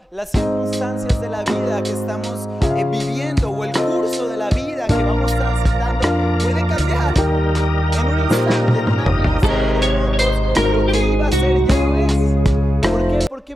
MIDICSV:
0, 0, Header, 1, 6, 480
1, 0, Start_track
1, 0, Key_signature, -4, "major"
1, 0, Tempo, 756620
1, 221, Time_signature, 6, 3, 24, 8
1, 8418, End_track
2, 0, Start_track
2, 0, Title_t, "Clean electric guitar"
2, 0, Program_c, 0, 27
2, 5991, Note_on_c, 0, 70, 76
2, 6228, Note_off_c, 0, 70, 0
2, 6231, Note_on_c, 0, 73, 86
2, 6420, Note_off_c, 0, 73, 0
2, 6427, Note_on_c, 0, 73, 58
2, 6460, Note_off_c, 0, 73, 0
2, 6463, Note_on_c, 0, 72, 78
2, 6701, Note_off_c, 0, 72, 0
2, 6703, Note_on_c, 0, 70, 72
2, 6900, Note_on_c, 0, 67, 56
2, 6904, Note_off_c, 0, 70, 0
2, 6937, Note_off_c, 0, 67, 0
2, 6939, Note_on_c, 0, 68, 72
2, 7181, Note_off_c, 0, 68, 0
2, 7184, Note_on_c, 0, 66, 64
2, 7425, Note_off_c, 0, 66, 0
2, 7427, Note_on_c, 0, 68, 60
2, 8117, Note_off_c, 0, 68, 0
2, 8418, End_track
3, 0, Start_track
3, 0, Title_t, "Grand piano"
3, 0, Program_c, 1, 0
3, 218, Note_on_c, 1, 60, 55
3, 223, Note_on_c, 1, 63, 54
3, 225, Note_on_c, 1, 44, 47
3, 228, Note_on_c, 1, 68, 49
3, 232, Note_on_c, 1, 75, 62
3, 350, Control_c, 1, 64, 127
3, 786, Note_off_c, 1, 60, 0
3, 788, Note_off_c, 1, 63, 0
3, 790, Note_off_c, 1, 68, 0
3, 793, Note_off_c, 1, 75, 0
3, 919, Note_off_c, 1, 44, 0
3, 940, Note_on_c, 1, 60, 53
3, 942, Note_on_c, 1, 66, 46
3, 947, Note_on_c, 1, 68, 47
3, 948, Note_on_c, 1, 44, 50
3, 950, Control_c, 1, 64, 0
3, 953, Note_on_c, 1, 75, 58
3, 1062, Control_c, 1, 64, 127
3, 1507, Note_off_c, 1, 60, 0
3, 1508, Note_off_c, 1, 66, 0
3, 1511, Note_off_c, 1, 68, 0
3, 1514, Note_off_c, 1, 75, 0
3, 1642, Note_off_c, 1, 44, 0
3, 1655, Note_on_c, 1, 61, 57
3, 1659, Note_on_c, 1, 65, 57
3, 1661, Note_on_c, 1, 49, 48
3, 1665, Note_on_c, 1, 68, 55
3, 1672, Note_on_c, 1, 76, 57
3, 1674, Control_c, 1, 64, 0
3, 1710, Note_off_c, 1, 76, 0
3, 1710, Note_on_c, 1, 77, 67
3, 1770, Control_c, 1, 64, 127
3, 2225, Note_off_c, 1, 61, 0
3, 2227, Note_off_c, 1, 65, 0
3, 2230, Note_off_c, 1, 68, 0
3, 2253, Note_off_c, 1, 77, 0
3, 2359, Note_off_c, 1, 49, 0
3, 2379, Note_on_c, 1, 60, 55
3, 2383, Note_on_c, 1, 65, 51
3, 2387, Note_on_c, 1, 69, 54
3, 2390, Note_on_c, 1, 75, 61
3, 2395, Control_c, 1, 64, 0
3, 2506, Control_c, 1, 64, 127
3, 2948, Note_off_c, 1, 60, 0
3, 2949, Note_off_c, 1, 65, 0
3, 2951, Note_off_c, 1, 69, 0
3, 2953, Note_off_c, 1, 75, 0
3, 3099, Note_on_c, 1, 62, 63
3, 3109, Note_on_c, 1, 65, 57
3, 3111, Note_on_c, 1, 46, 51
3, 3111, Note_on_c, 1, 70, 58
3, 3115, Control_c, 1, 64, 0
3, 3115, Note_on_c, 1, 77, 68
3, 3229, Control_c, 1, 64, 127
3, 3668, Note_off_c, 1, 62, 0
3, 3673, Note_off_c, 1, 65, 0
3, 3673, Note_off_c, 1, 70, 0
3, 3676, Note_off_c, 1, 77, 0
3, 3804, Note_off_c, 1, 46, 0
3, 3826, Note_on_c, 1, 62, 55
3, 3829, Note_on_c, 1, 65, 52
3, 3835, Note_on_c, 1, 70, 49
3, 3838, Note_on_c, 1, 77, 61
3, 4391, Note_off_c, 1, 62, 0
3, 4393, Note_off_c, 1, 65, 0
3, 4396, Note_off_c, 1, 70, 0
3, 4397, Note_off_c, 1, 77, 0
3, 4545, Note_on_c, 1, 63, 64
3, 4548, Note_on_c, 1, 67, 55
3, 4555, Control_c, 1, 64, 0
3, 4555, Note_on_c, 1, 51, 50
3, 4555, Note_on_c, 1, 70, 56
3, 4558, Note_on_c, 1, 79, 70
3, 4684, Control_c, 1, 64, 127
3, 5110, Note_off_c, 1, 63, 0
3, 5111, Note_off_c, 1, 67, 0
3, 5115, Note_off_c, 1, 70, 0
3, 5117, Note_off_c, 1, 79, 0
3, 5245, Note_off_c, 1, 51, 0
3, 5256, Note_on_c, 1, 63, 61
3, 5261, Note_on_c, 1, 65, 41
3, 5268, Note_on_c, 1, 70, 53
3, 5270, Note_on_c, 1, 72, 64
3, 5305, Note_off_c, 1, 65, 0
3, 5305, Note_on_c, 1, 67, 51
3, 5825, Note_off_c, 1, 63, 0
3, 5831, Note_off_c, 1, 70, 0
3, 5832, Note_off_c, 1, 72, 0
3, 5849, Note_off_c, 1, 67, 0
3, 5976, Note_on_c, 1, 48, 57
3, 5980, Note_on_c, 1, 44, 46
3, 5983, Note_on_c, 1, 63, 53
3, 5985, Note_on_c, 1, 68, 54
3, 5988, Note_on_c, 1, 75, 67
3, 5995, Control_c, 1, 64, 0
3, 6104, Control_c, 1, 64, 127
3, 6544, Note_off_c, 1, 48, 0
3, 6547, Note_off_c, 1, 63, 0
3, 6548, Note_off_c, 1, 68, 0
3, 6550, Note_off_c, 1, 75, 0
3, 6676, Note_off_c, 1, 44, 0
3, 6698, Note_on_c, 1, 56, 51
3, 6702, Note_on_c, 1, 63, 50
3, 6705, Note_on_c, 1, 44, 50
3, 6707, Note_on_c, 1, 66, 51
3, 6708, Note_on_c, 1, 70, 49
3, 6712, Control_c, 1, 64, 0
3, 6747, Note_off_c, 1, 70, 0
3, 6750, Note_on_c, 1, 72, 59
3, 6824, Control_c, 1, 64, 127
3, 7264, Note_off_c, 1, 56, 0
3, 7266, Note_off_c, 1, 63, 0
3, 7268, Note_off_c, 1, 66, 0
3, 7290, Note_off_c, 1, 72, 0
3, 7397, Note_off_c, 1, 44, 0
3, 7415, Note_on_c, 1, 56, 62
3, 7420, Note_on_c, 1, 61, 55
3, 7421, Note_on_c, 1, 49, 51
3, 7425, Note_on_c, 1, 65, 55
3, 7427, Note_on_c, 1, 73, 66
3, 7431, Control_c, 1, 64, 0
3, 7556, Control_c, 1, 64, 127
3, 7981, Note_off_c, 1, 56, 0
3, 7983, Note_off_c, 1, 61, 0
3, 7986, Note_off_c, 1, 65, 0
3, 7987, Note_off_c, 1, 73, 0
3, 8114, Note_off_c, 1, 49, 0
3, 8135, Note_on_c, 1, 57, 70
3, 8142, Note_on_c, 1, 63, 61
3, 8147, Control_c, 1, 64, 0
3, 8147, Note_on_c, 1, 65, 61
3, 8151, Note_on_c, 1, 72, 68
3, 8241, Control_c, 1, 64, 127
3, 8418, Note_off_c, 1, 57, 0
3, 8418, Note_off_c, 1, 63, 0
3, 8418, Note_off_c, 1, 65, 0
3, 8418, Note_off_c, 1, 72, 0
3, 8418, End_track
4, 0, Start_track
4, 0, Title_t, "Tonewheel organ"
4, 0, Program_c, 2, 16
4, 3112, Note_on_c, 2, 58, 49
4, 3113, Note_on_c, 2, 53, 57
4, 3114, Note_on_c, 2, 61, 41
4, 3117, Note_on_c, 2, 70, 57
4, 3152, Note_off_c, 2, 61, 0
4, 3155, Note_on_c, 2, 62, 49
4, 4524, Note_off_c, 2, 58, 0
4, 4525, Note_off_c, 2, 53, 0
4, 4527, Note_off_c, 2, 70, 0
4, 4542, Note_on_c, 2, 55, 59
4, 4543, Note_on_c, 2, 69, 48
4, 4544, Note_on_c, 2, 63, 50
4, 4545, Note_on_c, 2, 58, 51
4, 4546, Note_off_c, 2, 62, 0
4, 4583, Note_on_c, 2, 70, 64
4, 4586, Note_off_c, 2, 69, 0
4, 5504, Note_on_c, 2, 82, 50
4, 5728, Note_off_c, 2, 82, 0
4, 5737, Note_on_c, 2, 75, 51
4, 5958, Note_off_c, 2, 55, 0
4, 5958, Note_off_c, 2, 63, 0
4, 5959, Note_off_c, 2, 58, 0
4, 5964, Note_off_c, 2, 75, 0
4, 5978, Note_off_c, 2, 70, 0
4, 8418, End_track
5, 0, Start_track
5, 0, Title_t, "Fingered electric bass"
5, 0, Program_c, 3, 33
5, 3103, Note_on_c, 3, 34, 74
5, 3800, Note_off_c, 3, 34, 0
5, 3822, Note_on_c, 3, 41, 71
5, 4279, Note_off_c, 3, 41, 0
5, 4306, Note_on_c, 3, 38, 68
5, 4527, Note_off_c, 3, 38, 0
5, 4541, Note_on_c, 3, 39, 78
5, 5238, Note_off_c, 3, 39, 0
5, 5268, Note_on_c, 3, 46, 72
5, 5721, Note_off_c, 3, 46, 0
5, 5745, Note_on_c, 3, 31, 74
5, 5966, Note_off_c, 3, 31, 0
5, 5985, Note_on_c, 3, 32, 72
5, 6678, Note_off_c, 3, 32, 0
5, 6706, Note_on_c, 3, 32, 74
5, 7158, Note_off_c, 3, 32, 0
5, 7183, Note_on_c, 3, 36, 67
5, 7403, Note_off_c, 3, 36, 0
5, 7418, Note_on_c, 3, 37, 79
5, 8112, Note_off_c, 3, 37, 0
5, 8140, Note_on_c, 3, 29, 87
5, 8418, Note_off_c, 3, 29, 0
5, 8418, End_track
6, 0, Start_track
6, 0, Title_t, "Drums"
6, 217, Note_on_c, 9, 36, 72
6, 219, Note_on_c, 9, 42, 62
6, 281, Note_off_c, 9, 36, 0
6, 283, Note_off_c, 9, 42, 0
6, 462, Note_on_c, 9, 42, 36
6, 525, Note_off_c, 9, 42, 0
6, 694, Note_on_c, 9, 42, 38
6, 699, Note_on_c, 9, 36, 59
6, 758, Note_off_c, 9, 42, 0
6, 762, Note_off_c, 9, 36, 0
6, 927, Note_on_c, 9, 42, 57
6, 937, Note_on_c, 9, 37, 73
6, 990, Note_off_c, 9, 42, 0
6, 1000, Note_off_c, 9, 37, 0
6, 1174, Note_on_c, 9, 42, 40
6, 1237, Note_off_c, 9, 42, 0
6, 1419, Note_on_c, 9, 42, 39
6, 1482, Note_off_c, 9, 42, 0
6, 1660, Note_on_c, 9, 42, 64
6, 1661, Note_on_c, 9, 36, 73
6, 1724, Note_off_c, 9, 36, 0
6, 1724, Note_off_c, 9, 42, 0
6, 1904, Note_on_c, 9, 42, 36
6, 1967, Note_off_c, 9, 42, 0
6, 2138, Note_on_c, 9, 42, 38
6, 2142, Note_on_c, 9, 36, 69
6, 2201, Note_off_c, 9, 42, 0
6, 2205, Note_off_c, 9, 36, 0
6, 2372, Note_on_c, 9, 42, 57
6, 2382, Note_on_c, 9, 37, 70
6, 2436, Note_off_c, 9, 42, 0
6, 2446, Note_off_c, 9, 37, 0
6, 2619, Note_on_c, 9, 42, 41
6, 2682, Note_off_c, 9, 42, 0
6, 2862, Note_on_c, 9, 42, 39
6, 2866, Note_on_c, 9, 36, 64
6, 2925, Note_off_c, 9, 42, 0
6, 2929, Note_off_c, 9, 36, 0
6, 3104, Note_on_c, 9, 36, 76
6, 3104, Note_on_c, 9, 42, 65
6, 3167, Note_off_c, 9, 42, 0
6, 3168, Note_off_c, 9, 36, 0
6, 3349, Note_on_c, 9, 42, 36
6, 3412, Note_off_c, 9, 42, 0
6, 3587, Note_on_c, 9, 36, 64
6, 3588, Note_on_c, 9, 42, 39
6, 3594, Note_on_c, 9, 37, 23
6, 3650, Note_off_c, 9, 36, 0
6, 3652, Note_off_c, 9, 42, 0
6, 3657, Note_off_c, 9, 37, 0
6, 3821, Note_on_c, 9, 42, 54
6, 3832, Note_on_c, 9, 37, 74
6, 3885, Note_off_c, 9, 42, 0
6, 3895, Note_off_c, 9, 37, 0
6, 4059, Note_on_c, 9, 42, 42
6, 4122, Note_off_c, 9, 42, 0
6, 4302, Note_on_c, 9, 42, 42
6, 4365, Note_off_c, 9, 42, 0
6, 4540, Note_on_c, 9, 42, 68
6, 4542, Note_on_c, 9, 36, 75
6, 4603, Note_off_c, 9, 42, 0
6, 4606, Note_off_c, 9, 36, 0
6, 4791, Note_on_c, 9, 37, 26
6, 4791, Note_on_c, 9, 42, 39
6, 4854, Note_off_c, 9, 37, 0
6, 4854, Note_off_c, 9, 42, 0
6, 5027, Note_on_c, 9, 42, 40
6, 5090, Note_off_c, 9, 42, 0
6, 5273, Note_on_c, 9, 38, 41
6, 5336, Note_off_c, 9, 38, 0
6, 5390, Note_on_c, 9, 38, 37
6, 5454, Note_off_c, 9, 38, 0
6, 5507, Note_on_c, 9, 48, 49
6, 5570, Note_off_c, 9, 48, 0
6, 5628, Note_on_c, 9, 47, 48
6, 5691, Note_off_c, 9, 47, 0
6, 5750, Note_on_c, 9, 45, 70
6, 5813, Note_off_c, 9, 45, 0
6, 5864, Note_on_c, 9, 43, 62
6, 5928, Note_off_c, 9, 43, 0
6, 5983, Note_on_c, 9, 36, 85
6, 5986, Note_on_c, 9, 49, 68
6, 6046, Note_off_c, 9, 36, 0
6, 6049, Note_off_c, 9, 49, 0
6, 6229, Note_on_c, 9, 42, 41
6, 6292, Note_off_c, 9, 42, 0
6, 6465, Note_on_c, 9, 42, 46
6, 6528, Note_off_c, 9, 42, 0
6, 6693, Note_on_c, 9, 42, 63
6, 6703, Note_on_c, 9, 37, 85
6, 6757, Note_off_c, 9, 42, 0
6, 6767, Note_off_c, 9, 37, 0
6, 6937, Note_on_c, 9, 42, 48
6, 7000, Note_off_c, 9, 42, 0
6, 7179, Note_on_c, 9, 42, 43
6, 7242, Note_off_c, 9, 42, 0
6, 7419, Note_on_c, 9, 42, 76
6, 7421, Note_on_c, 9, 36, 83
6, 7482, Note_off_c, 9, 42, 0
6, 7484, Note_off_c, 9, 36, 0
6, 7669, Note_on_c, 9, 37, 30
6, 7669, Note_on_c, 9, 42, 42
6, 7732, Note_off_c, 9, 42, 0
6, 7733, Note_off_c, 9, 37, 0
6, 7902, Note_on_c, 9, 42, 41
6, 7903, Note_on_c, 9, 36, 79
6, 7966, Note_off_c, 9, 42, 0
6, 7967, Note_off_c, 9, 36, 0
6, 8138, Note_on_c, 9, 42, 63
6, 8149, Note_on_c, 9, 37, 81
6, 8202, Note_off_c, 9, 42, 0
6, 8212, Note_off_c, 9, 37, 0
6, 8378, Note_on_c, 9, 42, 45
6, 8418, Note_off_c, 9, 42, 0
6, 8418, End_track
0, 0, End_of_file